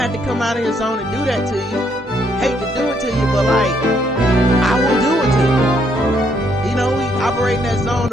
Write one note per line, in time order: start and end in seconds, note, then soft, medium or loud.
0.00 0.22 G1 medium
0.00 0.22 G2 medium
0.00 0.43 G2 loud
0.10 0.46 D4 medium
0.10 0.47 D5 loud
0.27 0.41 G3 medium
0.27 0.36 G3 medium
0.27 0.36 B3 medium
0.27 0.43 B3 medium
0.27 0.36 D4 medium
0.27 0.42 G4 medium
0.27 0.41 B4 medium
0.27 0.35 D6 medium
0.46 0.65 B4 medium
0.46 0.66 B4 medium
0.46 0.65 B5 loud
0.64 0.77 G3 medium
0.64 0.73 G3 medium
0.64 0.72 B3 medium
0.64 0.78 B3 medium
0.64 0.73 D4 medium
0.64 0.78 G4 medium
0.64 0.99 A4 loud
0.64 1.02 A4 medium
0.64 0.77 B4 medium
0.64 1.00 A5 loud
0.64 0.72 D6 medium
1.00 1.29 G1 medium
1.00 1.30 G2 medium
1.00 1.54 G4 loud
1.00 1.55 G4 loud
1.00 1.54 G5 loud
1.35 1.49 G3 medium
1.35 1.44 G3 medium
1.35 1.49 B3 medium
1.35 1.44 B3 medium
1.35 1.44 D4 medium
1.35 1.49 G4 medium
1.35 1.49 B4 medium
1.35 1.43 D6 medium
1.54 1.73 A4 loud
1.54 1.63 A4 medium
1.54 1.73 A5 loud
1.71 1.80 G3 medium
1.71 1.85 G3 medium
1.71 1.80 B3 medium
1.71 1.85 B3 medium
1.71 1.81 D4 medium
1.71 1.85 G4 medium
1.71 1.89 B4 loud
1.71 1.88 B4 loud
1.71 1.86 B4 medium
1.71 1.89 B5 loud
1.71 1.79 D6 medium
1.90 1.97 B4 loud
1.90 1.98 B4 loud
1.90 1.97 B5 loud
2.06 2.36 B1 loud
2.06 2.35 B2 medium
2.06 2.24 A4 loud
2.06 2.25 A4 loud
2.06 2.24 A5 loud
2.23 2.59 G4 loud
2.23 2.60 G4 loud
2.23 2.60 G5 loud
2.41 2.50 G3 medium
2.41 2.50 B3 medium
2.41 2.55 B3 medium
2.41 2.56 B3 medium
2.41 2.50 D4 medium
2.41 2.56 G4 medium
2.41 2.55 B4 medium
2.41 2.49 D6 medium
2.60 2.78 E5 loud
2.60 2.70 E5 loud
2.60 2.79 E6 loud
2.78 2.86 G3 medium
2.78 2.90 B3 medium
2.78 2.86 B3 medium
2.78 2.91 B3 medium
2.78 2.86 D4 medium
2.78 2.91 G4 medium
2.78 2.91 B4 medium
2.78 3.12 D5 loud
2.78 3.14 D5 loud
2.78 3.13 D6 loud
2.78 2.85 D6 medium
3.12 3.41 C2 loud
3.12 3.41 C3 loud
3.12 3.65 C5 loud
3.12 3.67 C5 loud
3.12 3.65 C6 loud
3.47 3.55 E3 medium
3.47 3.60 A3 medium
3.47 3.56 A3 loud
3.47 3.55 C4 medium
3.47 3.61 C4 medium
3.47 3.55 E4 medium
3.47 3.61 A4 medium
3.47 3.61 C5 medium
3.47 3.54 E6 medium
3.64 3.83 D5 loud
3.64 3.85 D5 loud
3.64 3.82 D6 loud
3.81 3.91 E3 loud
3.81 3.91 A3 loud
3.81 3.95 A3 loud
3.81 3.94 C4 loud
3.81 4.17 C4 loud
3.81 3.90 C4 loud
3.81 4.18 C4 loud
3.81 3.90 E4 loud
3.81 3.94 A4 loud
3.81 4.16 C5 loud
3.81 3.96 C5 medium
3.81 3.91 E6 loud
4.16 4.46 B1 loud
4.16 4.46 B2 loud
4.16 5.23 G3 loud
4.16 4.34 E4 loud
4.16 4.33 E4 loud
4.16 5.25 B4 loud
4.16 4.33 E5 loud
4.16 5.19 G6 loud
4.33 4.70 D4 loud
4.33 4.72 D4 loud
4.33 4.70 D5 loud
4.50 4.59 G3 loud
4.50 4.58 B3 medium
4.50 4.65 B3 loud
4.50 4.59 D4 medium
4.50 4.65 G4 loud
4.69 4.88 B4 loud
4.69 4.87 B4 loud
4.69 4.89 B5 loud
4.87 4.96 G3 loud
4.87 4.96 B3 loud
4.87 5.01 B3 loud
4.87 4.96 D4 loud
4.87 5.01 G4 loud
4.87 5.23 A4 loud
4.87 5.22 A4 loud
4.87 5.22 A5 loud
5.22 5.52 C2 loud
5.22 5.52 C3 loud
5.22 5.98 G#3 loud
5.22 5.40 G#4 loud
5.22 5.30 G#4 loud
5.22 5.96 C5 loud
5.22 5.40 G#5 loud
5.22 5.97 D#6 loud
5.39 5.58 G4 loud
5.39 5.59 G4 loud
5.39 5.58 G5 loud
5.57 5.66 D#3 medium
5.57 5.66 G#3 loud
5.57 5.65 C4 medium
5.57 5.71 C4 medium
5.57 5.71 D#4 medium
5.57 5.65 D#4 medium
5.57 5.76 F4 loud
5.57 5.78 F4 loud
5.57 5.78 F5 loud
5.76 5.86 D#4 loud
5.76 5.97 D#4 loud
5.76 5.96 D#5 loud
5.95 6.28 D2 loud
5.95 6.28 D2 medium
5.95 6.05 D3 medium
5.95 6.34 A3 loud
5.95 6.05 A3 medium
5.95 6.09 C4 medium
5.95 6.05 C4 medium
5.95 6.09 D4 medium
5.95 6.05 D4 medium
5.95 6.15 E4 medium
5.95 6.16 E4 loud
5.95 6.36 C5 medium
5.95 6.16 E5 loud
5.95 6.34 D6 medium
6.13 6.33 F#4 loud
6.13 6.35 F#4 medium
6.13 6.34 F#5 loud
6.34 6.67 G1 medium
6.34 6.67 G2 medium
6.34 6.42 G2 soft
6.34 8.08 G3 medium
6.34 8.08 G4 loud
6.34 8.08 G4 medium
6.34 8.08 B4 medium
6.34 8.08 G5 loud
6.34 8.05 D6 medium
6.44 6.51 G2 soft
6.52 6.59 G2 soft
6.61 6.67 G2 soft
6.69 6.75 G2 medium
6.69 6.87 D4 medium
6.73 6.83 G2 soft
6.73 6.82 D3 medium
6.73 6.82 G3 medium
6.73 6.88 B3 medium
6.73 6.82 B3 medium
6.73 6.81 D4 medium
6.85 6.92 G2 soft
6.93 7.00 G2 medium
7.02 7.08 G2 medium
7.09 7.17 G2 medium
7.09 7.27 B3 medium
7.09 7.21 D4 medium
7.09 7.27 D4 medium
7.14 7.22 D3 medium
7.14 7.22 G3 medium
7.14 7.22 B3 medium
7.18 7.24 G2 medium
7.25 7.31 G2 medium
7.33 7.39 G2 medium
7.40 7.46 G2 medium
7.47 7.54 G2 medium
7.52 7.83 G1 medium
7.52 7.83 G2 medium
7.52 7.61 G2 medium
7.62 7.70 G2 medium
7.71 7.77 G2 medium
7.78 7.86 G2 medium
7.87 7.95 G2 medium
7.87 7.97 B3 medium
7.87 8.04 B3 medium
7.87 8.04 D4 medium
7.87 7.98 D4 medium
7.91 7.99 D3 medium
7.91 8.00 G3 medium
7.96 8.03 G2 medium
8.04 8.08 G2 loud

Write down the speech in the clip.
have to come out of his zone and do that to you. Hate to do it to you but like i will do it to you. You know he operating that zone